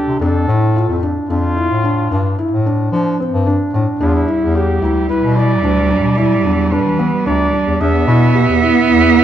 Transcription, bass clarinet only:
0.07 0.19 C3 medium
0.20 0.46 F2 medium
0.47 0.86 A2 medium
0.88 1.14 F2 medium
1.29 1.67 F2 medium
1.70 2.08 A2 medium
2.11 2.36 G2 medium
2.51 2.90 A2 medium
2.92 3.17 F3 medium
3.32 3.58 G2 medium
3.73 3.86 A2 medium
4.00 4.26 E2 medium
4.41 4.79 E2 medium
4.81 5.07 D2 medium
5.22 5.64 B2 medium
5.63 6.05 D2 medium
6.03 6.46 B2 medium
6.44 6.87 E2 medium
6.86 7.11 E3 medium
7.26 7.52 D2 medium
7.66 7.79 E2 medium
7.80 8.06 E2 medium
8.08 8.46 B2 medium
8.48 8.74 E2 medium
8.89 9.23 E2 medium

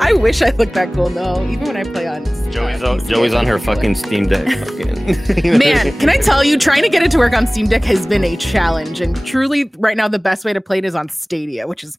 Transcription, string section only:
0.04 0.14 C#4 medium
0.04 0.14 D#4 medium
0.04 0.14 F#4 medium
0.04 0.14 B4 medium
0.15 0.35 C#4 medium
0.15 0.35 D#4 medium
0.15 0.35 F#4 medium
0.15 0.35 B4 loud
0.64 0.76 C#4 medium
0.64 0.76 D#4 medium
0.64 0.76 F#4 medium
0.64 0.76 B4 medium
1.05 1.25 C#4 medium
1.05 1.25 D#4 medium
1.05 1.25 F#4 medium
1.05 1.25 B4 medium
1.35 1.63 B3 medium
1.35 1.64 F#4 medium
1.35 1.64 G#4 medium
1.35 1.64 A#4 loud
2.44 2.54 B3 medium
2.44 2.54 F#4 medium
2.44 2.54 G#4 medium
2.44 2.55 A#4 medium
2.55 2.75 B3 medium
2.55 2.75 F#4 medium
2.55 2.75 G#4 medium
2.55 2.75 A#4 medium
3.04 3.16 B3 medium
3.04 3.16 F#4 medium
3.04 3.16 G#4 medium
3.04 3.16 A#4 medium
3.34 3.46 B3 medium
3.34 3.46 F#4 medium
3.34 3.46 G#4 medium
3.34 3.46 A#4 medium
3.64 3.74 B3 medium
3.64 3.74 F#4 medium
3.64 3.74 G#4 medium
3.64 3.74 A#4 medium
3.75 4.03 B3 loud
3.75 4.03 F#4 medium
3.75 4.04 G#4 medium
3.75 4.04 A#4 loud
4.84 4.94 B3 medium
4.84 4.94 F#4 medium
4.84 4.94 G#4 medium
4.84 4.94 A#4 medium
4.95 5.14 B3 medium
4.95 5.15 F#4 medium
4.95 5.15 G#4 medium
4.95 5.15 A#4 medium
5.44 5.56 B3 medium
5.44 5.56 F#4 medium
5.44 5.56 G#4 medium
5.44 5.56 A#4 medium
5.85 6.05 B3 medium
5.85 6.05 F#4 medium
5.85 6.05 G#4 medium
5.85 6.05 A#4 medium
6.15 6.43 C#4 medium
6.15 6.44 D#4 medium
6.15 6.44 F#4 medium
6.15 6.44 B4 loud
7.24 7.34 C#4 medium
7.24 7.34 D#4 medium
7.24 7.34 F#4 medium
7.24 7.34 B4 medium
7.35 7.54 C#4 medium
7.35 7.55 D#4 medium
7.35 7.55 F#4 medium
7.35 7.55 B4 loud
7.84 7.96 C#4 medium
7.84 7.96 D#4 medium
7.84 7.96 F#4 medium
7.84 7.96 B4 medium
8.14 8.26 C#4 medium
8.14 8.26 D#4 medium
8.14 8.26 F#4 medium
8.14 8.26 B4 medium
8.44 8.54 C#4 medium
8.44 8.54 D#4 medium
8.44 8.54 F#4 medium
8.44 8.55 B4 medium
8.55 8.84 C#4 loud
8.55 8.84 D#4 medium
8.55 8.84 F#4 medium
8.55 8.84 B4 loud

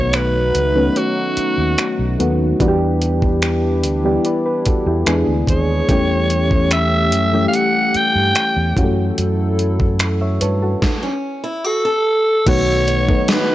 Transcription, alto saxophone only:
0.00 0.17 C#5 loud
0.15 0.99 B4 loud
0.98 2.20 F#4 medium
5.50 6.68 C#5 medium
6.73 7.43 E5 loud
7.48 7.56 F5 medium
7.55 7.98 F#5 loud
7.96 8.78 G5 loud
11.66 12.50 A4 loud
12.48 13.24 C#5 loud
13.24 13.32 C#5 medium
13.30 13.54 B4 loud

